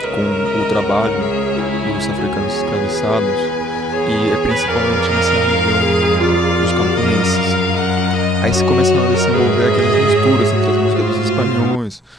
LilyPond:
<<
  \new Staff \with { instrumentName = "Violin" } { \time 3/4 \key cis \dorian \tempo 4 = 78 e''4 fis''8 e''8 gis''4~ | gis''4 gis''2 | \key ees \minor f''2 f''4~ | f''4 ees''4 ees''4 |
e''2 f''4 | }
  \new Staff \with { instrumentName = "Violin" } { \time 3/4 \key cis \dorian cis''8 dis''8 cis''2 | cis''8 b'4. cis''4 | \key ees \minor d''8 ees''8 f''4 d''4 | ees''8 f''8 ges''8 ees''8 des''4 |
b'8 ees''8 des''4 c''4 | }
  \new Staff \with { instrumentName = "Viola" } { \time 3/4 \key cis \dorian ais'4. gis'8 e'8. fis'16 | gis'4. r8 gis'8. b'16 | \key ees \minor bes'4. aes'8 f'8. ges'16 | bes'4. r8 ges'8. bes'16 |
gis'4. ges'8 f'8. ees'16 | }
  \new Staff \with { instrumentName = "Cello" } { \clef bass \time 3/4 \key cis \dorian cis,2. | e,2. | \key ees \minor f,2. | ges,2. |
gis,2 a,4 | }
>>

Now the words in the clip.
com o trabalho dos africanos escravizados e é principalmente nessa região dos camponeses. Aí se começam a desenvolver aquelas misturas entre as músicas dos espanhóis